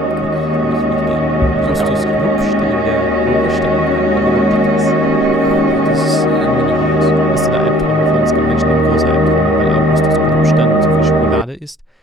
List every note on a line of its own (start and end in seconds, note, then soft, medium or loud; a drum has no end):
0.00 11.41 D#2 medium
0.00 11.41 D#3 medium
0.00 11.41 G#3 medium
0.00 11.41 C#4 medium
0.00 11.41 F#4 medium
0.00 11.41 D#5 medium
1.42 taiko medium